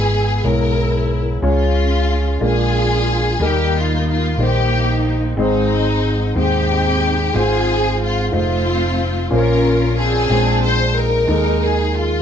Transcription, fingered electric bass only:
Already playing: G#1
0.44 B1
1.42 C#2
2.41 A#1
3.40 D#2
4.38 A#1
5.37 G#1
6.36 D#2
7.34 G#1
8.33 F1
9.32 A#1
10.30 A#1
11.28 D#2

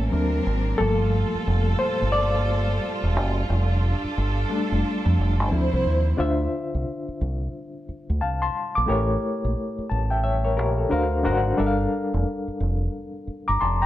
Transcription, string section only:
0.11 F#3 C4 D4 A#4
0.78 A#2 G3 F4 A4
3.48 D4 A4
5.50 F3 E4 C5

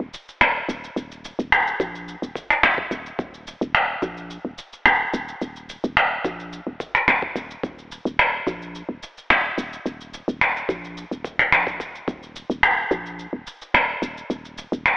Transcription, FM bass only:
0.00 D#1
0.41 D#1
0.69 D#1
0.96 D#1
1.39 D#1
1.80 A#1
2.22 D#1
2.63 D#1
2.91 D#1
3.19 D#1
3.61 D#1
4.02 A#1
4.45 D#1
4.86 D#1
5.14 D#1
5.42 D#1
5.84 D#1
6.25 A#1
6.67 D#1
7.08 D#1
7.36 D#1
7.64 D#1
8.05 D#1
8.47 A#1
8.89 D#1
9.30 D#1
9.58 D#1
9.86 D#1
10.28 D#1
10.69 A#1
11.11 D#1
11.52 A#1
11.80 D#1
12.08 D#1
12.50 D#1
12.91 A#1
13.33 D#1
13.74 D#1
14.02 D#1
14.30 D#1
14.72 D#1

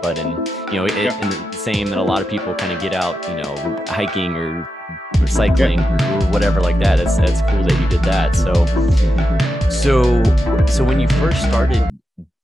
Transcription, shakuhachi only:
0.04 C5
1.74 B4
1.87 C5
2.37 E5
2.42 D5
2.80 E5 F5
3.22 D5
3.44 D#5
3.55 E5
5.57 C5
5.78 E5
6.42 D5
6.85 C5
7.06 D5
7.27 E5
8.33 D5
8.97 C5
9.18 E5
9.40 E5
9.44 D5
9.82 C5
10.25 D5
11.10 E5
11.68 G5
11.73 F5

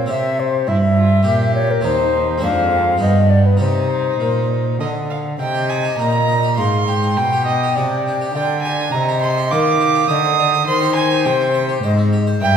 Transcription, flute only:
0.10 E5
0.40 C5
0.68 E5
1.55 C#5
1.71 A#4
1.85 C5
2.44 F5
3.02 D#5
3.30 D5
3.46 B4
3.60 C5
5.40 D#5
6.58 F5
6.88 G5
8.36 D5
8.92 D#5
9.51 F5
10.10 D#5
10.38 D5
10.67 C5
11.84 D#5
12.41 E5

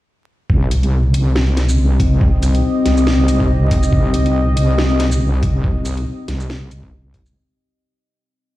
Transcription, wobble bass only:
0.50 C2
1.14 C2
1.78 C2
2.86 C2
3.28 C2
3.93 C2
4.57 C2
5.21 C2
6.28 C2
6.71 C2

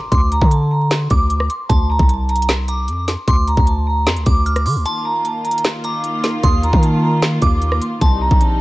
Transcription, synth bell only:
0.12 C6
1.11 D6
1.69 A5
2.68 A#5
3.28 C6
4.26 D6
4.46 F6
4.66 D6
4.86 A5
5.85 A#5
6.43 C6
7.42 D6
8.01 A5

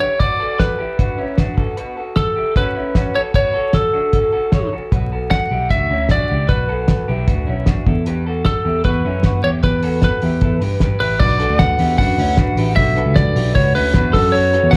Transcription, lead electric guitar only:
0.00 C#5
0.19 D5
0.59 B4
2.17 A4
2.57 B4
3.15 C#5
3.36 C#5
3.74 A4
5.31 F#5
5.71 E5
6.11 D5
6.49 B4
8.46 A4
8.85 B4
9.44 C#5
9.64 B4
10.04 B4
11.00 B4
11.20 D5
11.59 F#5
11.98 F#5
12.76 E5
13.16 D5
13.55 C#5
13.75 B4
14.13 A4
14.32 C#5
14.71 F#5

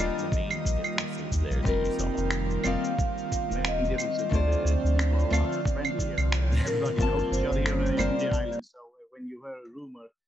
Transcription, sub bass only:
0.65 A#1
1.32 D#2
1.50 A#1
1.65 F1
1.99 F1
2.18 F1
2.65 F1
3.51 D#1
3.84 F1
4.32 D2
4.65 D2
4.84 D2
5.32 D2
6.18 C2
6.51 D2
6.98 G1
7.31 G1
7.51 G1
7.99 G1

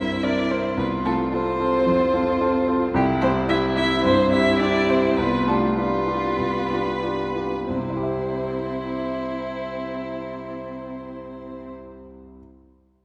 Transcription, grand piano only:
Already playing: C2 G2 C4 E4 A#4
0.23 C4 E4 A#4
0.51 C4 E4 A#4
0.77 C2
1.05 C4 F4 A4
1.33 C4 F4 A4
1.59 C4 F4 A4
1.86 F2
2.13 C4 F4 A4
2.41 C4 F4 A4
2.68 C4 F4 A4
2.94 C2
3.22 C4 E4 G4
3.49 C4 E4 G4
3.76 C4 E4 G4
4.04 G2
4.32 C4 E4 G4
4.60 C4 E4 G4
4.89 C4 E4 G4
5.18 C2
5.47 D4 F4 G4
5.77 D4 F4 G4
6.07 D4 F4 G4
6.38 C2
6.70 D4 F4 G4
7.02 D4 F4 G4
7.36 D4 F4 G4
7.69 C2
7.76 C3
7.83 C4
7.90 E4
7.97 G4
8.03 E5

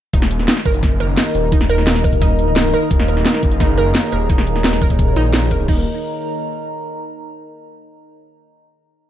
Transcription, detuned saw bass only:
0.13 D#1
0.65 F#1
1.35 D#1
1.87 D#1
2.91 D#1
3.43 F#1
4.12 D#1
4.64 D#1
4.99 D#1
5.16 A#1
5.68 D#1

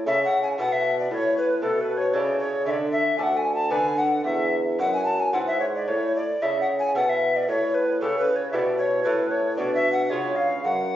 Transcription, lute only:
0.06 C#3 A3 E4 A4
0.58 B2 A3 E4 A4
1.11 A2
1.62 B2 E4 A4
2.13 C#3 E4 A4
2.66 D3
3.18 D2 D4 A4
3.70 D3 B3 B4
4.24 E2
4.78 F#2 G#3 E4 B4
5.33 G#2 G#3 E4 B4
5.88 A2
6.42 C#3 A3 E4 A4
6.95 B2 A3 E4 A4
7.49 A2
8.01 C#3 A3 E4 G4
8.53 B2 A3 E4 G4
9.05 A2 C#4 E4 A4
9.57 B2 B3 D4 F#4
10.11 C#3 G#3 B3 F4
10.64 F#2

